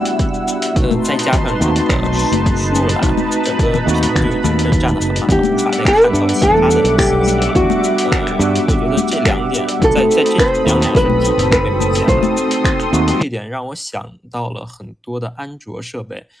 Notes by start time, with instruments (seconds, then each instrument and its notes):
Already playing: analog synth pad G3 E4 F#5 E6, tine electric piano G3 B3 D4 F#4
0.05 closed hi-hat, cabasa
0.19 kick, closed hi-hat, cabasa
0.34 cabasa
0.48 cabasa
0.62 closed hi-hat, cabasa
0.73 fingered electric bass B1, tine electric piano A3 C4 D#4, analog synth pad D#4 C6, kick, closed hi-hat, cabasa
0.77 tine electric piano F#4, analog synth pad B4 A5
0.91 high conga, cabasa
1.05 cabasa
1.19 closed hi-hat, cabasa
1.33 kick, closed hi-hat, cabasa
1.48 cabasa
1.59 fingered electric bass D#2, tine electric piano A3 C4 D#4, cabasa
1.64 tine electric piano F#4
1.76 closed hi-hat, cabasa
1.89 fingered electric bass B1, finger snap, kick, closed hi-hat, cabasa
2.04 high conga, cabasa
2.19 cabasa
2.32 fingered electric bass F#1, closed hi-hat, high conga, cabasa
2.46 kick, closed hi-hat, cabasa
2.61 cabasa
2.75 high conga, cabasa
2.89 closed hi-hat, cabasa
3.00 fingered electric bass B1, tine electric piano A3 C4 D#4, analog synth pad B5, kick, closed hi-hat, cabasa
3.05 tine electric piano F#4
3.17 high conga, cabasa
3.32 cabasa
3.45 closed hi-hat, cabasa
3.59 kick, closed hi-hat, cabasa
3.74 low conga, cabasa
3.86 fingered electric bass D#2, tine electric piano A3 C4 D#4, cabasa
3.91 tine electric piano F#4
4.03 closed hi-hat, cabasa
4.16 fingered electric bass D#2, finger snap, kick, closed hi-hat, cabasa
4.31 cabasa
4.44 fingered electric bass D#2, high conga, cabasa
4.59 closed hi-hat, cabasa
4.72 kick, closed hi-hat, cabasa
4.88 cabasa
5.00 fingered electric bass F#1, cabasa
5.16 closed hi-hat, cabasa
5.27 fingered electric bass E2, tine electric piano G3 B3 D4, analog synth pad G3 E5 F#5 D6, kick, closed hi-hat, cabasa
5.32 nylon-string guitar G4, tine electric piano F#5
5.43 high conga, cabasa
5.59 cabasa
5.73 closed hi-hat, cabasa
5.85 nylon-string guitar B4, finger snap, kick, closed hi-hat, cabasa
6.01 cabasa
6.11 fingered electric bass G2, tine electric piano G3 B3 D4, cabasa
6.16 tine electric piano F#5
6.29 closed hi-hat, cabasa
6.42 fingered electric bass E2, nylon-string guitar A4, kick, closed hi-hat, cabasa
6.57 high conga
6.71 cabasa
6.84 fingered electric bass B1, closed hi-hat, cabasa
6.98 nylon-string guitar G4, finger snap, kick, closed hi-hat, cabasa
7.27 high conga, cabasa
7.42 closed hi-hat, cabasa
7.52 fingered electric bass E2, tine electric piano G3 B3 D4, nylon-string guitar F#4, kick, closed hi-hat, cabasa
7.57 tine electric piano F#4
7.70 high conga, cabasa
7.84 cabasa
7.98 closed hi-hat, cabasa
8.12 finger snap, kick, closed hi-hat, cabasa
8.27 finger snap, cabasa
8.38 fingered electric bass G2, tine electric piano G3 B3 D4, cabasa
8.43 tine electric piano F#4
8.55 closed hi-hat, cabasa
8.68 kick, closed hi-hat, cabasa
8.97 high conga, cabasa
9.12 closed hi-hat, cabasa
9.25 finger snap, kick, closed hi-hat, cabasa
9.54 cabasa
9.69 closed hi-hat, cabasa
9.79 fingered electric bass B1, tine electric piano A3 C4 D#4, analog synth pad C4 A4 B5 D#6, kick, closed hi-hat, cabasa
9.84 tine electric piano F#4, nylon-string guitar A4
9.97 high conga, cabasa
10.11 cabasa
10.26 closed hi-hat, cabasa
10.38 nylon-string guitar C5, finger snap, kick, closed hi-hat, cabasa
10.54 cabasa
10.64 fingered electric bass D#2, tine electric piano A3 C4 D#4, cabasa
10.69 tine electric piano F#4
10.82 closed hi-hat, cabasa
10.95 fingered electric bass B1, nylon-string guitar B4, kick, closed hi-hat, cabasa
11.10 high conga
11.25 cabasa
11.38 fingered electric bass F#1, closed hi-hat, cabasa
11.51 nylon-string guitar B4, finger snap, kick, closed hi-hat, cabasa
11.80 high conga, cabasa
11.95 closed hi-hat, cabasa
12.05 fingered electric bass B1, tine electric piano A3 C4 D#4, nylon-string guitar C5, analog synth pad C6, kick, closed hi-hat
12.09 tine electric piano F#4, cabasa
12.23 high conga, cabasa
12.37 cabasa
12.51 closed hi-hat, cabasa
12.65 finger snap, kick, closed hi-hat, cabasa
12.80 finger snap, cabasa
12.92 fingered electric bass D#2, tine electric piano A3 C4 D#4 F#4, cabasa
13.08 closed hi-hat, cabasa